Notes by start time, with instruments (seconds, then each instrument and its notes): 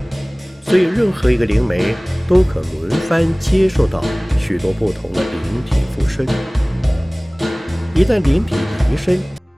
0.11 fingered electric bass C#2, closed hi-hat
0.39 closed hi-hat
0.66 snare, closed hi-hat
0.95 fingered electric bass C#2, closed hi-hat
1.22 fingered electric bass C#2, kick, closed hi-hat
1.51 fingered electric bass B1, kick, closed hi-hat
1.79 snare, closed hi-hat
2.06 fingered electric bass E1, closed hi-hat
2.35 fingered electric bass F#1, kick, closed hi-hat
2.63 closed hi-hat
2.90 snare, closed hi-hat
3.18 fingered electric bass F#1, closed hi-hat
3.47 fingered electric bass A1, kick, closed hi-hat
3.75 fingered electric bass F#1, kick, closed hi-hat
4.02 fingered electric bass A1, snare, closed hi-hat
4.29 fingered electric bass A1, kick, closed hi-hat
4.59 fingered electric bass A1, closed hi-hat
4.86 closed hi-hat
5.14 snare, closed hi-hat
5.42 fingered electric bass A1, closed hi-hat
5.71 fingered electric bass B1, kick, closed hi-hat
6.00 fingered electric bass A1, kick, closed hi-hat
6.27 fingered electric bass B1, snare, closed hi-hat
6.54 fingered electric bass C#2, kick, closed hi-hat
6.70 fingered electric bass B1
6.83 fingered electric bass E2, kick, closed hi-hat
7.11 closed hi-hat
7.39 snare, closed hi-hat
7.68 fingered electric bass E2, closed hi-hat
7.96 fingered electric bass G#2, kick, closed hi-hat
8.24 fingered electric bass E2, kick, closed hi-hat
8.51 fingered electric bass G#2, snare, closed hi-hat
8.67 snare
8.79 fingered electric bass C#2, kick, closed hi-hat
9.08 fingered electric bass C#2, closed hi-hat